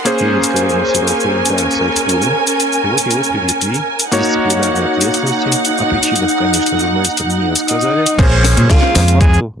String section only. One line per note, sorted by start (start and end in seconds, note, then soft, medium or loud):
0.06 4.08 C#4 medium
0.06 4.08 A#4 medium
0.06 2.07 C5 medium
0.06 4.08 G#5 medium
4.12 8.15 D#4 medium
4.12 8.15 F#5 medium